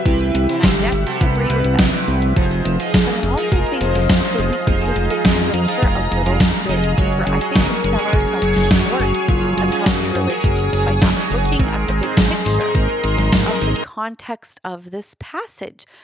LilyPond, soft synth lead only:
\new Staff \with { instrumentName = "Soft synth lead" } { \time 4/4 \key f \phrygian \tempo 4 = 104 e'4 g'4 b'4. r8 | r4 aes'4 bes'8 c''4. | aes'2 r2 | r4 bes'4 aes'4 ges'4 |
f'4 ges'4 aes'4. r8 | r4 aes'4 bes'2 | }